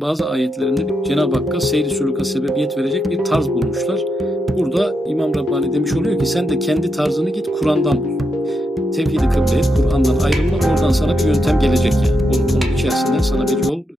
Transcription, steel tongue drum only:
X:1
M:4/4
L:1/16
Q:"Swing 16ths" 1/4=105
K:Fm
V:1 name="Steel tongue drum"
z c z2 A z G z F2 c A z G3- | G c z2 A z G z F2 c A z G3 | z B z2 G z F z =D2 B G z F3- | F B z2 G z F z =D2 B G z F3 |
z c z2 A z G z F2 c A z G A z | z c z2 A z G z F2 c A z G A z |]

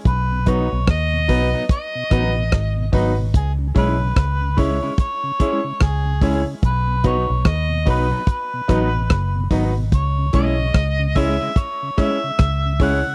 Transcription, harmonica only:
X:1
M:4/4
L:1/16
Q:"Swing 16ths" 1/4=73
K:C#m
V:1 name="Harmonica"
B2 c2 d4 d6 z2 | G2 B4 c2 c4 G3 z | B2 c2 d2 B2 B6 z2 | c2 d4 e2 c2 e4 f2 |]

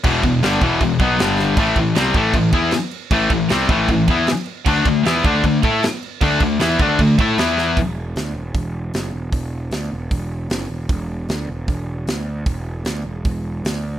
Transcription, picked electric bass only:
X:1
M:4/4
L:1/8
Q:1/4=154
K:Dmix
V:1 name="Picked electric bass" clef=bass
E,,, E,,, G,,, E,,, E,,, B,,, G,,,2 | A,,, A,,, C,, A,,, A,,, E,, z2 | A,,, A,,, C,, A,,, A,,, E,, z2 | D,, D,, E,, D,, D,, A,, z2 |
D,, D,, E,, D,, D,, A,, E,,2 | E,,,2 D,, E,,, E,,,2 F,,, E,,, | E,,,2 D,, E,,, E,,,2 F,,, E,,, | E,,,2 D,, E,,, E,,,2 D,,2 |
E,,,2 D,, E,,, E,,,2 D,,2 |]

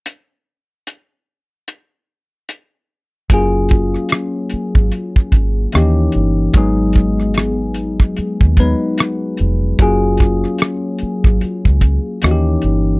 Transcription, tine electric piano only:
X:1
M:4/4
L:1/8
Q:"Swing 16ths" 1/4=74
K:F#
V:1 name="Tine electric piano"
z8 | [F,A,CEG]6 [=E,A,CD=G]2 | [F,G,B,DG]4- [F,G,B,DG] [F,G,B,DB]3 | [F,A,CEG]6 [=E,A,CDF=G]2 |]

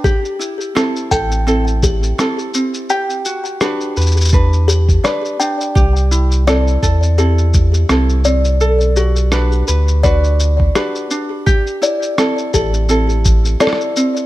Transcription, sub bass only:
X:1
M:4/4
L:1/8
Q:"Swing 16ths" 1/4=84
K:Ador
V:1 name="Sub bass" clef=bass
z3 A,,,3 z2 | z3 E,,3 z2 | C,,3 E,,3 C,,2 | B,,,3 D,,3 z2 |
z3 A,,,3 z2 |]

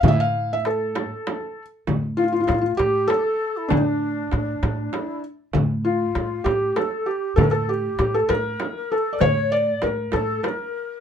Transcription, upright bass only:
X:1
M:6/8
L:1/8
Q:3/8=65
K:none
V:1 name="Upright bass" clef=bass
A,,4 z2 | A,,2 A,, A,, z2 | A,,2 A,, A,, z2 | A,,2 A,, A,, z2 |
A,,2 A,, A,, z2 | A,,2 A,, A,, z2 |]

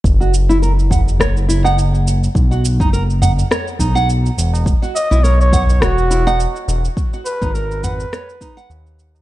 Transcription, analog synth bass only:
X:1
M:4/4
L:1/16
Q:"Swing 16ths" 1/4=104
K:B
V:1 name="Analog synth bass" clef=bass
F,,,12- F,,,3 z | B,,,3 F,,,4 z3 B,,,3 z E,,,2 | z3 B,,,4- B,,, E,,,4 z2 E,,, z | z3 G,,,4 z4 z D,,3 z |]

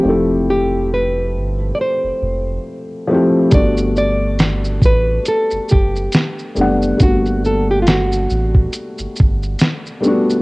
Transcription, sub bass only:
X:1
M:4/4
L:1/16
Q:"Swing 16ths" 1/4=69
K:G
V:1 name="Sub bass" clef=bass
=F,,,6 G,,,2 z F,,, F,,,2 z4 | G,,,6 A,,,2 z F,,, F,,,2 z2 F,,,2 | G,,,6 A,,,2 z G,,, G,,,2 z4 |]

